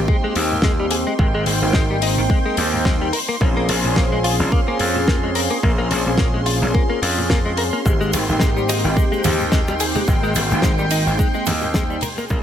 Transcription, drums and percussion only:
0.08 kick loud
0.35 open hi-hat loud
0.62 kick loud
0.62 snare loud
0.91 open hi-hat loud
1.19 kick loud
1.46 open hi-hat loud
1.73 kick loud
1.73 snare loud
2.02 open hi-hat loud
2.30 kick loud
2.57 open hi-hat loud
2.85 kick loud
2.85 snare loud
3.13 open hi-hat loud
3.41 kick loud
3.69 open hi-hat loud
3.96 kick loud
3.96 snare loud
4.24 open hi-hat loud
4.52 kick loud
4.79 open hi-hat loud
5.08 kick loud
5.08 snare loud
5.35 open hi-hat loud
5.63 kick loud
5.91 open hi-hat loud
6.18 kick loud
6.18 snare loud
6.46 open hi-hat loud
6.75 kick loud
7.03 open hi-hat loud
7.30 kick loud
7.30 snare loud
7.57 open hi-hat loud
7.86 kick loud
7.86 shaker medium
8.01 shaker soft
8.13 open hi-hat loud
8.13 ride medium
8.13 shaker medium
8.29 shaker soft
8.40 kick loud
8.40 snare loud
8.40 shaker medium
8.57 shaker soft
8.69 open hi-hat loud
8.69 ride medium
8.69 high bongo medium
8.69 shaker loud
8.84 shaker soft
8.97 kick loud
8.97 shaker medium
9.13 shaker soft
9.24 open hi-hat loud
9.24 ride medium
9.24 low conga medium
9.24 shaker medium
9.40 shaker soft
9.52 kick loud
9.52 snare loud
9.52 shaker medium
9.68 high bongo medium
9.68 shaker soft
9.80 open hi-hat loud
9.80 ride medium
9.80 shaker loud
9.95 high bongo soft
9.95 high conga medium
9.95 shaker soft
10.07 kick loud
10.07 shaker medium
10.24 shaker soft
10.35 open hi-hat loud
10.35 ride medium
10.35 shaker loud
10.51 shaker soft
10.62 kick loud
10.62 snare loud
10.62 shaker medium
10.78 shaker soft
10.90 open hi-hat loud
10.90 ride medium
10.90 shaker loud
11.07 shaker soft
11.19 kick loud
11.19 shaker medium
11.34 shaker soft
11.46 open hi-hat loud
11.46 ride medium
11.46 low conga medium
11.46 shaker loud
11.61 high bongo soft
11.61 shaker soft
11.74 kick loud
11.74 snare loud
11.74 shaker medium
11.90 shaker soft
12.01 open hi-hat loud
12.01 ride medium
12.01 high conga medium
12.01 shaker loud
12.18 high bongo soft
12.18 shaker soft
12.29 kick loud
12.29 shaker medium

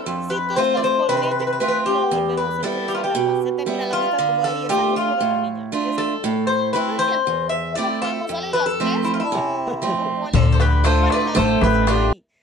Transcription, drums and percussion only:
10.34 darbuka dum medium
10.60 darbuka tek medium
10.72 darbuka tek soft
10.85 darbuka tek medium
11.10 darbuka tek medium
11.36 darbuka tek medium
11.62 darbuka tek medium
11.74 darbuka tek soft
11.87 darbuka tek medium

